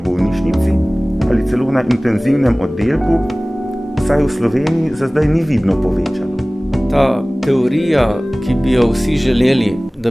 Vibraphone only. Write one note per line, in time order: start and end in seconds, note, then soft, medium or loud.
2.12 2.25 A4 medium
2.12 2.24 D5 medium
2.24 2.46 F#4 medium
2.24 2.46 B4 medium
2.48 2.80 D4 medium
2.48 2.80 A4 medium
2.81 3.81 D4 medium
2.81 3.81 G4 medium
7.64 7.76 E4 medium
7.64 7.76 B4 medium
7.77 7.98 G4 medium
7.77 7.98 C5 medium
7.99 8.11 E4 medium
7.99 8.10 A4 medium
8.11 8.33 C4 medium
8.11 8.32 G4 medium
8.33 8.78 B3 medium
8.33 8.78 E4 medium